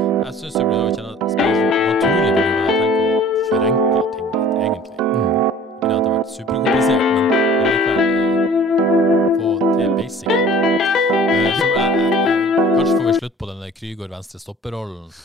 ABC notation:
X:1
M:4/4
L:1/16
Q:1/4=91
K:Em
V:1 name="Clean electric guitar"
z8 [EA]2 [EA]2 [EG]2 [EG]2 | A12 z4 | z8 [CA]2 [CA]2 [EG]2 [EG]2 | E12 z2 B G |
E G B G E G B G E G E6 |]
V:2 name="Tonewheel organ"
[G,B,E] z2 [G,B,E]2 z2 [G,B,E]3 z2 [G,B,E]2 z2 | [A,CE]3 z2 [A,CF]3 z2 [A,C^D]2 z2 [A,CF]2- | [A,CF] z2 [A,CE]2 z2 [A,CE]3 z2 [A,CE]2 z2 | [G,B,E]3 z2 [G,B,E]3 z2 [G,B,E]2 z2 [G,B,E]2- |
[G,B,E] z2 [G,B,E]2 z2 [G,B,E]3 z2 [G,B,F]2 z2 |]